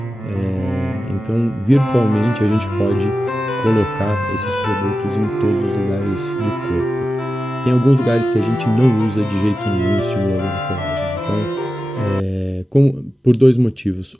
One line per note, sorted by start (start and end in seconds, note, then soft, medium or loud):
0.00 0.15 A#2 medium
0.16 0.37 A2 medium
0.36 0.54 A#2 medium
0.55 0.94 C3 medium
0.93 1.71 A2 medium
1.72 2.12 C3 medium
1.72 2.09 C4 medium
2.11 2.33 B2 medium
2.11 2.50 D4 medium
2.31 2.50 A2 medium
2.50 2.91 G2 medium
2.50 2.69 E4 medium
2.70 2.88 F4 medium
2.89 3.28 B2 medium
2.89 3.29 G4 medium
3.27 3.67 C3 medium
3.27 3.49 C5 medium
3.48 3.68 B4 medium
3.66 4.06 D3 medium
3.66 4.05 A4 medium
4.04 4.45 G2 medium
4.04 4.44 C5 medium
4.43 4.82 A2 medium
4.43 4.66 B4 medium
4.64 4.83 A4 medium
4.83 4.91 B2 medium
4.83 5.25 G4 medium
5.03 5.24 C3 medium
5.23 5.44 D3 medium
5.23 5.61 F4 medium
5.43 5.63 C3 medium
5.61 6.02 B2 medium
5.61 5.99 G4 medium
6.00 6.39 D3 medium
6.00 6.42 F4 medium
6.40 7.96 C3 medium
6.40 6.59 E4 medium
6.60 6.81 F4 medium
6.80 7.20 G4 medium
7.19 7.99 E4 medium
7.98 8.37 A2 medium
7.98 8.36 F4 medium
7.98 8.37 F4 medium
8.39 8.80 E3 medium
8.39 8.59 E4 medium
8.39 8.79 G4 medium
8.59 8.67 D4 medium
8.78 9.20 D3 medium
8.78 9.18 C4 medium
8.78 8.88 A4 medium
8.99 9.07 A#4 medium
9.18 9.57 C3 medium
9.18 9.60 E4 medium
9.18 9.57 C5 medium
9.58 10.36 A#2 medium
9.58 9.98 F4 medium
9.58 9.78 F5 medium
9.80 10.00 E5 medium
9.98 10.37 G4 medium
9.98 10.41 D5 medium
10.37 11.15 D3 medium
10.37 10.79 C4 medium
10.37 10.77 F5 medium
10.78 11.19 D4 medium
10.78 10.98 E5 medium
10.97 11.17 D5 medium
11.17 11.56 E3 medium
11.17 11.37 E4 medium
11.17 11.59 C5 medium
11.38 11.56 F4 medium
11.56 11.98 D3 medium
11.56 11.64 G4 medium
11.56 11.95 A#4 medium
11.77 11.85 F4 medium
11.96 12.20 C3 medium
11.96 12.20 E4 medium
11.96 12.20 C5 medium